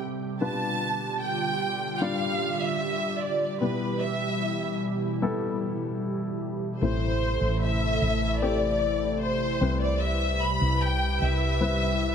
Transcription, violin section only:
0.42 1.18 A5 medium
1.22 1.94 G5 medium
1.95 2.02 G5 medium
2.01 2.61 F5 medium
2.61 3.21 E5 medium
3.20 3.61 D5 medium
3.61 3.98 B4 medium
4.00 4.81 E5 medium
6.82 7.58 C5 medium
7.63 8.38 E5 medium
8.42 9.22 D5 medium
9.22 9.78 C5 medium
9.82 10.01 D5 medium
10.02 10.41 E5 medium
10.42 10.82 B5 medium
10.82 11.21 G5 medium
11.22 12.15 E5 medium

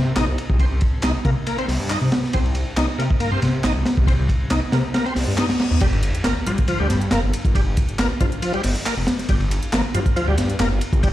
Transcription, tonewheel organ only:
0.17 0.25 D#4 medium
0.60 0.65 C4 medium
1.03 1.12 D#4 medium
1.25 1.30 A#3 medium
1.47 1.57 A#3 medium
1.58 1.66 C4 medium
1.90 1.99 D#4 medium
2.34 2.39 C4 medium
2.77 2.86 D#4 medium
2.99 3.04 A#3 medium
3.20 3.31 A#3 medium
3.32 3.40 C4 medium
3.64 3.73 D#4 medium
4.07 4.13 C4 medium
4.51 4.60 D#4 medium
4.73 4.78 A#3 medium
4.94 5.05 A#3 medium
5.06 5.14 C4 medium
5.38 5.47 D#4 medium
5.81 5.87 G3 medium
6.25 6.34 A#3 medium
6.47 6.52 F3 medium
6.68 6.79 F3 medium
6.80 6.88 G3 medium
7.12 7.21 A#3 medium
7.55 7.61 G3 medium
7.99 8.08 A#3 medium
8.21 8.26 F3 medium
8.42 8.53 F3 medium
8.54 8.62 G3 medium
8.86 8.95 A#3 medium
9.29 9.35 G3 medium
9.73 9.82 A#3 medium
9.94 10.00 F3 medium
10.16 10.27 F3 medium
10.28 10.36 G3 medium
10.60 10.69 A#3 medium
11.03 11.08 G3 medium

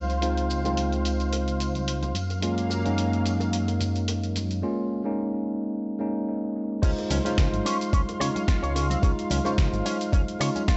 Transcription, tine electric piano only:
0.00 0.19 G#3 medium
0.00 0.19 C4 medium
0.00 0.19 D#4 medium
0.00 0.20 F4 medium
0.21 0.61 G#3 medium
0.21 0.61 C4 medium
0.21 0.61 D#4 medium
0.21 0.61 F4 medium
0.64 2.13 G#3 medium
0.64 2.13 C4 medium
0.64 2.14 D#4 medium
0.64 2.14 F4 medium
2.42 2.81 G#3 medium
2.42 2.81 A#3 medium
2.42 2.82 C#4 medium
2.42 2.82 F4 medium
2.84 4.59 G#3 medium
2.84 4.60 A#3 medium
2.84 4.60 C#4 medium
2.84 4.60 D#4 medium
4.62 5.02 G#3 medium
4.62 5.02 A#3 medium
4.62 5.02 C#4 medium
4.62 5.02 F4 medium
5.04 5.97 G#3 medium
5.04 5.98 A#3 medium
5.04 5.98 C#4 medium
5.04 5.98 D#4 medium
5.99 6.79 G#3 medium
5.99 6.79 A#3 medium
5.99 6.80 C#4 medium
5.99 6.80 D#4 medium
6.82 7.21 G#3 medium
6.82 7.22 D#4 medium
6.82 7.22 F4 medium
6.82 7.21 C5 medium
7.24 8.17 G#3 medium
7.24 8.18 D#4 medium
7.24 8.18 F4 medium
7.24 8.18 C5 medium
8.19 8.99 G#3 medium
8.19 9.00 D#4 medium
8.19 9.00 F4 medium
9.02 9.42 G#3 medium
9.02 9.42 D#4 medium
9.02 9.42 F4 medium
9.44 10.37 G#3 medium
9.44 10.38 D#4 medium
9.44 10.38 F4 medium
9.44 10.38 C5 medium
10.40 10.76 G#3 medium
10.40 10.76 D#4 medium
10.40 10.76 F4 medium

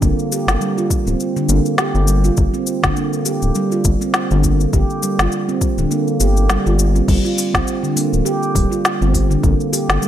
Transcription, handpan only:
0.02 0.31 A#3 medium
0.32 0.60 G4 medium
0.61 0.76 G3 medium
0.78 0.90 F4 medium
1.07 1.19 C4 medium
1.36 1.44 D3 medium
1.49 1.77 A#3 medium
1.79 2.07 G4 medium
2.08 2.23 G3 medium
2.24 2.37 F4 medium
2.54 2.66 C4 medium
2.83 2.91 D3 medium
2.96 3.25 A#3 medium
3.25 3.54 G4 medium
3.56 3.71 G3 medium
3.72 3.84 F4 medium
4.01 4.13 C4 medium
4.31 4.38 D3 medium
4.44 4.72 A#3 medium
4.74 5.01 G4 medium
5.03 5.18 G3 medium
5.19 5.31 F4 medium
5.49 5.61 C4 medium
5.78 5.86 D3 medium
5.91 6.19 A#3 medium
6.20 6.48 G4 medium
6.50 6.65 G3 medium
6.66 6.78 F4 medium
6.95 7.08 C4 medium
7.08 7.23 G3 medium
7.25 7.37 F4 medium
7.54 7.66 C4 medium
7.83 7.91 D3 medium
7.96 8.25 A#3 medium
8.25 8.54 G4 medium
8.55 8.70 G3 medium
8.72 8.84 F4 medium
9.01 9.14 C4 medium
9.30 9.38 D3 medium
9.43 9.72 A#3 medium
9.73 10.01 G4 medium
10.02 10.08 G3 medium

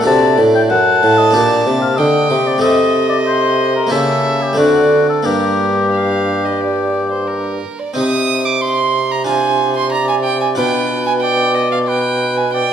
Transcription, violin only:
0.06 0.71 D5 medium
0.70 1.99 A5 medium
1.98 2.62 G5 medium
2.62 3.93 D#5 medium
3.91 4.59 E5 medium
4.57 5.25 D5 medium
5.25 5.85 A#4 soft
5.93 6.47 F5 medium
6.45 6.63 D#5 soft
6.61 7.11 D5 medium
7.12 7.29 C5 soft
7.28 7.81 A#4 soft
7.79 7.95 D5 soft
7.96 8.47 D#6 medium
8.45 8.63 D6 medium
8.61 9.13 C6 medium
9.11 9.26 A#5 medium
9.27 9.75 G#5 medium
9.77 9.92 C6 medium
9.92 10.08 A#5 medium
10.09 10.15 G#5 medium
10.24 10.40 G5 medium
10.41 10.48 G#5 medium
10.57 11.05 G5 medium
11.06 11.13 G#5 medium
11.21 11.56 G5 medium
11.55 11.71 D#5 medium
11.72 11.78 F5 medium
11.87 12.39 G5 medium
12.37 12.53 G#5 medium
12.53 12.73 G5 medium

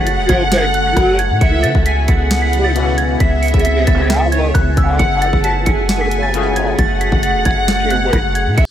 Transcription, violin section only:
0.00 1.37 F#5 loud
1.41 1.83 E5 loud
1.86 2.07 G#5 medium
2.08 3.16 F#5 loud
3.20 4.28 E5 loud
4.32 4.54 C#5 medium
4.99 5.41 F#5 loud
5.44 5.65 A5 medium
5.66 6.74 G#5 medium
6.79 8.54 F#5 loud
8.58 8.65 E5 loud

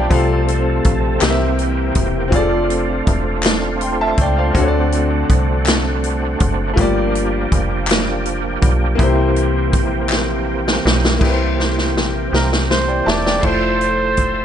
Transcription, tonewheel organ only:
0.00 1.18 F3 medium
0.10 1.20 A3 medium
0.10 6.72 C4 medium
0.10 1.21 A4 medium
1.21 2.31 E3 medium
1.21 2.31 A#3 medium
1.21 2.32 G4 medium
2.32 6.73 A3 medium
2.32 6.72 D4 medium
2.32 4.52 F4 medium
4.53 6.74 F#4 medium
6.76 8.96 F3 medium
6.76 11.16 A#3 medium
6.76 8.96 D4 medium
6.76 8.95 G4 medium
8.96 11.17 E3 medium
8.96 11.17 C4 medium
8.96 11.17 G4 medium
11.20 13.41 E3 medium
11.20 13.41 A#3 soft
11.20 13.41 C4 soft
11.20 13.40 G4 medium
13.40 14.45 F3 medium
13.40 14.45 A4 medium
13.40 14.45 C5 medium
13.40 14.45 E5 medium

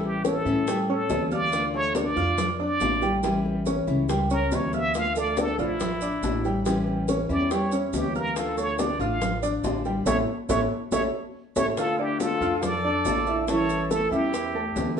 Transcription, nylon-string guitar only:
0.00 0.45 E3 medium
0.00 0.45 G3 medium
0.00 0.45 C#4 medium
0.00 0.44 E4 medium
0.45 0.66 G3 medium
0.45 0.67 C#4 medium
0.45 0.66 E4 medium
0.67 muted nylon-string guitar stroke medium
1.10 1.52 E3 soft
1.10 1.53 G3 medium
1.10 1.53 C#4 medium
1.10 1.53 E4 medium
1.52 2.16 D3 medium
1.52 2.18 A3 medium
1.52 2.17 D4 medium
1.52 2.15 F4 medium
2.16 2.37 A3 medium
2.16 2.38 D4 medium
2.16 2.37 F4 medium
2.38 muted nylon-string guitar stroke medium
2.81 3.23 D3 soft
2.81 3.23 A3 medium
2.81 3.24 D4 medium
2.81 3.24 F4 medium
3.23 3.87 E3 medium
3.23 3.87 G3 medium
3.23 3.87 C#4 medium
3.23 3.86 E4 medium
3.87 4.08 G3 medium
3.87 4.09 C#4 medium
3.87 4.08 E4 medium
4.09 muted nylon-string guitar stroke medium
4.51 4.94 E3 soft
4.51 4.94 G3 medium
4.51 4.94 C#4 medium
4.51 4.95 E4 medium
4.94 5.58 D3 medium
4.94 5.61 A3 medium
4.94 5.58 D4 medium
4.94 5.58 F4 medium
5.59 5.80 A3 medium
5.59 5.80 D4 medium
5.59 5.79 F4 medium
5.80 muted nylon-string guitar stroke medium
6.23 6.65 D3 medium
6.23 6.65 A3 medium
6.23 6.66 D4 medium
6.65 7.29 E3 medium
6.65 7.29 G3 medium
6.65 7.29 C#4 medium
6.65 7.28 E4 medium
7.29 7.50 G3 medium
7.29 7.50 C#4 medium
7.29 7.50 E4 medium
7.51 muted nylon-string guitar stroke medium
7.93 8.35 E3 medium
7.93 8.36 G3 medium
7.93 8.36 C#4 medium
7.93 8.36 E4 medium
8.36 8.99 D3 medium
8.36 9.02 A3 medium
8.36 9.00 D4 medium
8.36 8.98 F4 medium
9.00 9.21 A3 medium
9.00 9.21 D4 medium
9.00 9.20 F4 medium
9.21 muted nylon-string guitar stroke medium
9.63 10.06 D3 medium
9.63 10.05 A3 soft
9.63 10.06 D4 medium
9.63 10.06 F4 medium
10.06 10.20 A3 medium
10.06 10.20 C#4 loud
10.06 10.20 E4 loud
10.49 10.63 A3 medium
10.49 10.63 C#4 medium
10.49 10.63 E4 medium
10.92 11.06 A3 medium
10.92 11.06 C#4 loud
10.92 11.06 E4 medium
11.56 11.70 A3 medium
11.56 11.70 C#4 medium
11.56 11.70 E4 medium
11.77 12.40 D3 medium
11.77 12.43 A3 medium
11.77 12.41 D4 medium
11.77 12.40 F4 medium
12.41 12.62 A3 medium
12.41 12.62 D4 medium
12.41 12.62 F4 medium
12.63 muted nylon-string guitar stroke medium
13.04 13.47 D3 medium
13.04 13.47 A3 medium
13.04 13.48 D4 medium
13.04 13.48 F4 medium
13.47 14.11 E3 medium
13.47 14.11 G3 medium
13.47 14.11 C#4 medium
13.47 14.10 E4 medium
14.11 14.32 G3 medium
14.11 14.33 C#4 medium
14.11 14.32 E4 medium
14.33 muted nylon-string guitar stroke medium
14.75 14.99 E3 medium
14.75 14.99 G3 medium
14.75 14.99 C#4 medium
14.75 14.99 E4 medium

